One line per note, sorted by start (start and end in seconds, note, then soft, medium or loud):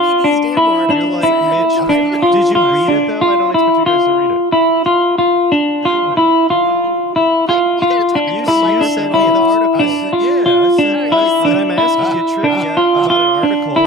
0.00 0.24 F4 medium
0.24 0.57 D4 medium
0.57 0.90 E4 medium
0.90 1.23 D4 medium
1.23 1.89 E4 medium
1.89 2.22 D4 medium
2.22 2.54 F4 medium
2.55 2.88 F4 medium
2.88 3.21 D4 medium
3.21 3.54 F4 loud
3.54 3.86 E4 medium
3.86 4.52 F4 medium
4.52 4.86 E4 medium
4.86 5.17 F4 medium
5.18 5.51 F4 medium
5.52 5.85 D4 medium
5.85 6.17 F4 loud
6.17 6.50 E4 medium
6.50 7.16 F4 medium
7.16 7.48 E4 medium
7.49 7.81 F4 medium
7.82 8.15 F4 medium
8.15 8.48 D4 medium
8.48 8.81 E4 medium
8.81 9.14 D4 medium
9.14 9.80 E4 medium
9.79 10.13 D4 medium
10.13 10.45 F4 medium
10.46 10.79 F4 medium
10.78 11.12 D4 medium
11.12 11.45 E4 loud
11.45 11.78 D4 medium
11.78 12.44 E4 medium
12.44 12.77 D4 medium
12.77 13.09 F4 medium
13.10 13.43 F4 medium
13.43 13.76 D4 medium
13.76 13.86 E4 loud